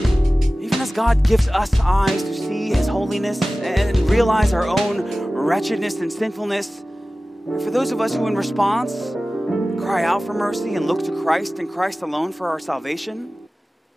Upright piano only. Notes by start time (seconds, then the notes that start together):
0.02 E3 D4 F#4
0.06 G4
2.06 E3 D4 F#4
2.11 A4
2.37 E3 D4 F#4
2.42 A4
2.70 C3 A#3 D4
2.74 D#4
3.43 A4 D5
3.61 G4 C5
3.76 F4 A#4
3.94 D4 G4
4.08 G2 F3 A3
4.12 A4
4.17 A#3
4.42 A4 D5
4.61 G4 C5
4.95 F4 A#4
5.11 E4 A4
5.29 D4 G4
5.41 E3 D4 F#4
5.46 G4
7.45 E3 D4 F#4
7.50 A4
7.77 E3 D4 F#4
7.81 A4
8.09 C3 A#3 D4
8.14 D#4
8.82 A4 D5
9.01 G4 C5
9.15 F4 A#4
9.33 D4 G4
9.47 G2 F3 A3
9.52 A4
9.57 A#3
9.81 A4 D5
10.00 G4 C5
10.35 F4 A#4
10.50 E4 A4
10.68 D4 G4
10.74 E3
10.81 D4
10.87 F#4
10.93 G4